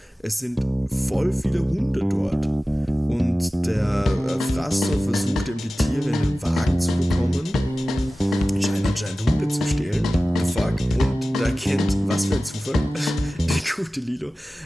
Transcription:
0.57 fingered electric bass C2
0.91 fingered electric bass C2
1.14 fingered electric bass C2
1.44 fingered electric bass C2
1.78 fingered electric bass C2
2.01 fingered electric bass G2
2.32 fingered electric bass D2
2.67 fingered electric bass D2
2.88 fingered electric bass D2
3.20 fingered electric bass F2
3.53 fingered electric bass F2
3.75 fingered electric bass C2
4.06 fingered electric bass C2, kick, cross-stick, closed hi-hat
4.17 fingered electric bass C3
4.28 closed hi-hat
4.40 cross-stick, closed hi-hat
4.49 kick, closed hi-hat
4.70 fingered electric bass G2, closed hi-hat
4.82 cross-stick, closed hi-hat
4.92 kick, closed hi-hat
5.14 cross-stick, closed hi-hat
5.26 closed hi-hat
5.36 kick, cross-stick, closed hi-hat
5.58 closed hi-hat
5.70 closed hi-hat
5.80 fingered electric bass D2, kick, cross-stick, closed hi-hat
5.93 fingered electric bass D3
6.01 closed hi-hat
6.13 cross-stick, closed hi-hat
6.23 kick, closed hi-hat
6.45 fingered electric bass E2, closed hi-hat
6.56 cross-stick, closed hi-hat
6.67 fingered electric bass F2, kick, closed hi-hat
6.88 cross-stick, closed hi-hat
7.01 closed hi-hat
7.11 kick, cross-stick, closed hi-hat
7.33 closed hi-hat
7.45 closed hi-hat
7.54 fingered electric bass C2, kick, cross-stick, closed hi-hat
7.65 fingered electric bass C3
7.77 closed hi-hat
7.88 cross-stick, closed hi-hat
7.97 kick, closed hi-hat
8.20 fingered electric bass G2, closed hi-hat
8.32 cross-stick, closed hi-hat
8.41 kick, closed hi-hat
8.64 cross-stick, closed hi-hat
8.75 closed hi-hat
8.84 kick, cross-stick, closed hi-hat
9.06 closed hi-hat
9.18 closed hi-hat
9.27 fingered electric bass D2, kick, cross-stick, closed hi-hat
9.39 fingered electric bass D3
9.49 closed hi-hat
9.61 cross-stick, closed hi-hat
9.71 kick, closed hi-hat
9.92 fingered electric bass A1, closed hi-hat
10.04 cross-stick, closed hi-hat
10.13 fingered electric bass F2, kick, closed hi-hat
10.35 cross-stick, closed hi-hat
10.48 closed hi-hat
10.57 fingered electric bass A1, kick, cross-stick, closed hi-hat
10.79 fingered electric bass B1, closed hi-hat
10.90 kick, closed hi-hat
11.00 fingered electric bass C2, kick, cross-stick, closed hi-hat
11.12 fingered electric bass C3
11.22 closed hi-hat
11.35 cross-stick, closed hi-hat
11.45 kick, closed hi-hat
11.66 fingered electric bass G2, closed hi-hat
11.79 cross-stick, closed hi-hat
11.89 kick, closed hi-hat
12.11 cross-stick, closed hi-hat
12.23 closed hi-hat
12.32 kick, cross-stick, closed hi-hat
12.54 closed hi-hat
12.65 closed hi-hat
12.74 fingered electric bass D2, kick, cross-stick, closed hi-hat
12.86 fingered electric bass D3
12.96 closed hi-hat
13.07 cross-stick, closed hi-hat
13.17 kick, closed hi-hat
13.39 fingered electric bass E2, closed hi-hat
13.50 cross-stick, closed hi-hat

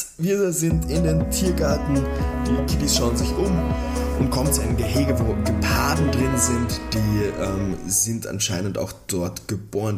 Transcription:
0.70 analog synth bass C#2, string section C#3 E3 G#3 B3, felt piano B3, synth arpeggio sound C#5, kick, riser
0.83 synth arpeggio sound C#6
0.95 felt piano C#5, shaker
1.08 synth arpeggio sound E5
1.20 cello G#3, felt piano B3, kick
1.33 synth arpeggio sound C#5
1.46 felt piano C#4, synth arpeggio sound C#6, shaker
1.70 cello B3, synth arpeggio sound E5, felt piano E5, kick
1.95 cello C#4, felt piano G#4, synth arpeggio sound C#5, shaker
2.08 synth arpeggio sound C#6
2.20 cello B3, felt piano B3, kick
2.33 synth arpeggio sound E5
2.45 felt piano G#4, shaker
2.58 synth arpeggio sound C#5
2.69 cello G#3, felt piano B3, string section C#4, synth arpeggio sound C#6, kick
2.95 cello A3, felt piano B3, synth arpeggio sound E5, shaker
3.20 cello B3, felt piano G#4, synth arpeggio sound C#5, kick
3.33 synth arpeggio sound C#6
3.45 felt piano C#4, shaker
3.58 synth arpeggio sound E5
3.70 felt piano E5, kick
3.83 synth arpeggio sound C#5
3.95 felt piano B4, synth arpeggio sound C#6, shaker
4.20 felt piano B3, synth arpeggio sound E5, kick
4.45 felt piano G#4, synth arpeggio sound C#5, shaker
4.58 synth arpeggio sound C#6
4.71 analog synth bass E2, string section B2 B3, felt piano B3, kick
4.83 synth arpeggio sound E5
4.96 felt piano D#5, shaker
5.08 synth arpeggio sound C#5
5.20 cello G#3, felt piano B3, synth arpeggio sound C#6, kick
5.46 felt piano D#4, synth arpeggio sound E5, shaker
5.70 cello B3, synth arpeggio sound C#5, felt piano E5, kick
5.83 synth arpeggio sound C#6
5.96 cello C#4, felt piano G#4, shaker
6.08 synth arpeggio sound E5
6.21 felt piano B3, cello E4, kick
6.33 synth arpeggio sound C#5
6.45 felt piano G#4, synth arpeggio sound C#6, shaker
6.71 analog synth bass B1, string section A3 F#4, felt piano B3, cello D#4, synth arpeggio sound D#5, kick
6.95 felt piano B3, synth arpeggio sound C#5, shaker
7.09 synth arpeggio sound C#6
7.21 felt piano A4, kick
7.33 synth arpeggio sound D#5
7.46 felt piano D#4, shaker
7.58 synth arpeggio sound C#5
7.71 felt piano F#5, synth arpeggio sound C#6, kick
7.96 synth arpeggio sound G#4, felt piano B4, shaker
8.21 felt piano B3, synth arpeggio sound C#5, kick
8.33 synth arpeggio sound C#5
8.46 felt piano A4, synth arpeggio sound B4, shaker
8.58 synth arpeggio sound B4

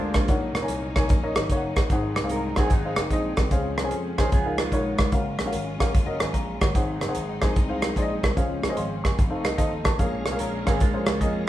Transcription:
Already playing: slap bass D2, string section G#3 A#3 D4 F4, clean electric guitar G#3 F4, grand piano D4 G#4 A#4 C5
0.14 slap bass A#1, kick, cross-stick, closed hi-hat
0.28 slap bass A#1, grand piano A#2 D#4 A#4 C#5 F#5, string section F#3 C#4 D#4, kick, closed hi-hat
0.55 slap bass C#2, cross-stick, closed hi-hat
0.62 grand piano D#4 A#4 C#5 G#5
0.68 slap bass C2, closed hi-hat
0.96 grand piano D#4 A#4 C#5 G#5, kick, cross-stick, closed hi-hat
1.09 slap bass A#1, kick, closed hi-hat
1.23 grand piano D#4 A#4 C#5 D#5
1.35 slap bass G#1, cross-stick, closed hi-hat
1.50 slap bass F#1, grand piano D#4 A#4 C#5 F5, kick, closed hi-hat
1.57 grand piano F#5
1.76 slap bass G1, kick, cross-stick, closed hi-hat
1.88 slap bass G#1, grand piano G#2 D#4 G#4 C5, string section G#3 C4 D#4, kick, closed hi-hat
1.92 grand piano F#5
2.16 slap bass C#2, cross-stick, closed hi-hat
2.24 grand piano D#4 G#4 C5 F5
2.29 slap bass C2, clean electric guitar A#4, closed hi-hat
2.56 slap bass A#1, clean electric guitar C4 G#4, grand piano D#4 G#4 C5 F#5, kick, cross-stick, closed hi-hat
2.70 slap bass G#1, clean electric guitar F#3 D#4, kick, closed hi-hat
2.84 grand piano D#4 G#4 C5 F5
2.96 slap bass F#1, cross-stick, closed hi-hat
3.10 slap bass A#1, grand piano D#4 G#4 C5 D#5, kick, closed hi-hat
3.37 slap bass C2, kick, cross-stick, closed hi-hat
3.51 slap bass C#2, grand piano C#3 C#4 G#4 C5 F5, string section F3 G#3 C#4, kick, closed hi-hat
3.78 slap bass C2, cross-stick, closed hi-hat
3.84 grand piano C#4 G#4 C5 G#5
3.91 slap bass F2, closed hi-hat
4.18 slap bass C#2, grand piano C#4 G#4 C5 G#5, clean electric guitar D#4 C5, kick, cross-stick, closed hi-hat
4.31 slap bass C#2, grand piano C#3, string section G#3 B3 D#4, clean electric guitar B3 G#4, kick, closed hi-hat
4.45 grand piano D#4 A#4 B4 F5
4.58 clean electric guitar G#3 F4, cross-stick, closed hi-hat
4.72 slap bass A#1, grand piano D#4 A#4 B4 C#5, kick, closed hi-hat
4.98 slap bass F1, kick, cross-stick, closed hi-hat
5.12 slap bass F#1, string section F#3 C#4 F4, grand piano C#4 F#4 A#4 F5, kick, closed hi-hat
5.39 slap bass A#1, cross-stick, closed hi-hat
5.46 grand piano C#4 F#4 A#4 F5
5.53 slap bass G#1, closed hi-hat
5.79 slap bass A#1, grand piano C#4 F#4 A#4 F5, kick, cross-stick, closed hi-hat
5.95 slap bass F#1, kick, closed hi-hat
6.06 grand piano C#4 F#4 A#4 D#5
6.20 slap bass G#1, grand piano G#5 C#6, cross-stick, closed hi-hat
6.34 slap bass A#1, grand piano F5 A#5, kick, closed hi-hat
6.61 slap bass G1, grand piano C#5 F#5, kick, cross-stick, closed hi-hat
6.74 slap bass G#1, grand piano G#2 D#4 G#4 C5 F#5, string section G#3 C4 D#4, kick, closed hi-hat
7.01 slap bass F#1, cross-stick, closed hi-hat
7.07 grand piano D#4 G#4 C5 F#5
7.15 slap bass G#1, closed hi-hat
7.41 slap bass A#1, grand piano D#4 G#4 C5 G#5, kick, cross-stick, closed hi-hat
7.56 slap bass C2, kick, closed hi-hat
7.68 grand piano D#4 G#4 C5 F5
7.82 cross-stick, closed hi-hat
7.96 slap bass A#1, grand piano D#4 G#4 C5 D5, kick, closed hi-hat
8.02 grand piano D#5
8.23 slap bass C2, kick, cross-stick, closed hi-hat
8.36 slap bass C#2, grand piano C#3 C#4 G#4 C5 F5, string section F3 C4 C#4, kick, closed hi-hat
8.63 slap bass A#1, cross-stick, closed hi-hat
8.69 grand piano C#4 G#4 C5 D#5
8.77 slap bass G#1, grand piano F5 C6, closed hi-hat
9.04 slap bass F#1, grand piano G#5 C#6, kick, cross-stick, closed hi-hat
9.17 slap bass F1, string section F3 A3 D#4, kick, closed hi-hat
9.30 grand piano D#4 A4 C5 F5
9.44 slap bass C2, grand piano D#5, cross-stick, closed hi-hat
9.57 slap bass D#2, grand piano D#4 A4 C5 D#5 F5, kick, closed hi-hat
9.84 slap bass A1, grand piano A5, kick, cross-stick, closed hi-hat
9.98 slap bass A#1, grand piano A#2 C#4 G#4 A#4 F5, string section G#3 A#3 C#4, tonewheel organ G#3 C#4 F4 A#4, kick, closed hi-hat
10.26 slap bass C2, cross-stick, closed hi-hat
10.31 grand piano C#4 G#4 A#4 F5
10.39 slap bass A#1, clean electric guitar C#4 A#4, closed hi-hat
10.65 slap bass G#1, clean electric guitar C4 G#4, grand piano C#4 G#4 A#4 F5, kick, cross-stick, closed hi-hat
10.80 slap bass A#1, clean electric guitar G#3 F4, kick, closed hi-hat
10.93 grand piano C#4 G#4 A#4 C5
11.06 slap bass C#2, cross-stick, closed hi-hat
11.20 slap bass F2, grand piano C#4 G#4 A#4 D#5, kick, closed hi-hat

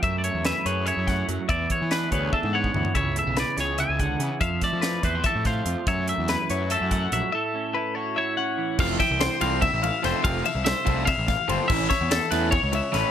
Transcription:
Already playing: clean electric guitar A3
0.03 clean electric guitar F#2 E5, picked electric bass F#2, kick, closed hi-hat
0.18 clean electric guitar D5
0.24 clean electric guitar A3 C#5, closed hi-hat
0.34 picked electric bass E2
0.45 clean electric guitar C#4 B4 E5, snare, closed hi-hat
0.55 clean electric guitar E4
0.66 picked electric bass F#2, clean electric guitar G#4 B4 C#5, closed hi-hat
0.86 clean electric guitar E4 C#5 E5, closed hi-hat
0.97 picked electric bass F#2
1.07 clean electric guitar A3 F#5, kick, snare, closed hi-hat
1.29 picked electric bass F#2, clean electric guitar F#3, closed hi-hat
1.49 picked electric bass E2, clean electric guitar E2 D5 E5, kick, closed hi-hat
1.70 clean electric guitar B3 C#5, kick, closed hi-hat
1.82 picked electric bass E3
1.91 clean electric guitar D4 B4, snare, closed hi-hat
2.12 picked electric bass D2, clean electric guitar G#4 B4 C#5, kick, closed hi-hat
2.33 clean electric guitar D4 A4 E5, kick
2.43 picked electric bass G#2, high tom
2.53 clean electric guitar B3 C#5 F#5
2.64 kick
2.74 picked electric bass D2, clean electric guitar E3, floor tom
2.85 floor tom
2.95 picked electric bass C#2, clean electric guitar C#3 C#5 E5, kick, closed hi-hat
3.16 clean electric guitar A3 E5, closed hi-hat
3.26 picked electric bass B1, clean electric guitar B3
3.37 clean electric guitar E4 B4 D5, snare, closed hi-hat
3.57 picked electric bass C#2, clean electric guitar G#4 C#5, snare, closed hi-hat
3.78 clean electric guitar C#3 E5 G#5, closed hi-hat
3.89 picked electric bass C#2
3.99 clean electric guitar D3 F#5, kick, closed hi-hat
4.20 picked electric bass C#3, clean electric guitar E3, closed hi-hat
4.41 picked electric bass F2, clean electric guitar F2 E5 F5, kick, closed hi-hat
4.61 clean electric guitar A3 D5, kick, snare, closed hi-hat
4.73 picked electric bass F3
4.81 clean electric guitar E4 B4, snare, closed hi-hat
5.03 picked electric bass E2, clean electric guitar E4 B4 C5, kick, closed hi-hat
5.15 clean electric guitar G4
5.24 clean electric guitar A4 E5, kick, closed hi-hat
5.35 picked electric bass A2
5.45 clean electric guitar A3 C5 F5, kick, snare, closed hi-hat
5.66 picked electric bass F2, clean electric guitar F3, closed hi-hat
5.87 picked electric bass F#2, clean electric guitar F#2 C#5 E5, kick, closed hi-hat
6.08 clean electric guitar A3 E5, closed hi-hat
6.18 picked electric bass E2
6.28 clean electric guitar E4 B4, snare, closed hi-hat
6.50 picked electric bass F#2, clean electric guitar E4 C#5, closed hi-hat
6.62 clean electric guitar F#4
6.70 clean electric guitar C#4 A4 E5, closed hi-hat
6.81 picked electric bass F#2, clean electric guitar E4
6.91 clean electric guitar A3 F#5, kick, closed hi-hat
7.12 picked electric bass A#1, clean electric guitar F#3 E5, closed hi-hat
7.32 clean electric guitar A2 A4 E5
7.55 clean electric guitar C#4
7.74 clean electric guitar E4 B4
7.95 clean electric guitar F#4 C#5
8.16 clean electric guitar E4 C#5 E5
8.37 clean electric guitar C#4 F#5
8.58 clean electric guitar E3
8.79 picked electric bass F1, overdriven electric guitar F3 A3 C4 F4, clean electric guitar F5, kick, crash
8.99 clean electric guitar E5 G5, muted overdriven electric guitar stroke, kick, snare, ride
9.11 picked electric bass C2
9.20 clean electric guitar C5, muted overdriven electric guitar stroke, snare, ride
9.41 picked electric bass C2, overdriven electric guitar F3 A3 C4 F4, clean electric guitar F5, ride
9.61 clean electric guitar E5, muted overdriven electric guitar stroke, kick, ride
9.73 picked electric bass A1
9.83 clean electric guitar F5, muted overdriven electric guitar stroke, ride
10.03 picked electric bass F1, overdriven electric guitar F3 A3 C4 F4, clean electric guitar C5, snare, ride
10.24 picked electric bass F1, overdriven electric guitar F3 A3 C4 F4, clean electric guitar F5, kick, ride
10.45 clean electric guitar E5, muted overdriven electric guitar stroke, ride
10.55 picked electric bass C2
10.64 clean electric guitar C5 E5, muted overdriven electric guitar stroke, snare, ride
10.86 picked electric bass C2, overdriven electric guitar F3 A3 C4 F4, kick, ride
11.05 clean electric guitar E5 F5, muted overdriven electric guitar stroke, kick, ride
11.18 picked electric bass A1
11.28 clean electric guitar F5, muted overdriven electric guitar stroke, kick, snare, ride
11.48 picked electric bass G1, overdriven electric guitar F3 A3 C4 F4, clean electric guitar C5, ride
11.68 picked electric bass A1, overdriven electric guitar E3 A3 C#4 E4, clean electric guitar E5, kick, crash
11.89 clean electric guitar C#5 E5, muted overdriven electric guitar stroke, kick, snare, ride
12.01 picked electric bass E2
12.11 clean electric guitar A4, muted overdriven electric guitar stroke, snare, ride
12.31 picked electric bass E2, overdriven electric guitar E3 A3 C#4 E4, clean electric guitar B4, snare, ride
12.51 clean electric guitar C#5, muted overdriven electric guitar stroke, kick, ride
12.63 picked electric bass C#2
12.72 clean electric guitar E5, muted overdriven electric guitar stroke, ride
12.92 picked electric bass A1, overdriven electric guitar E3 A3 C#4 E4, clean electric guitar B4, snare, ride

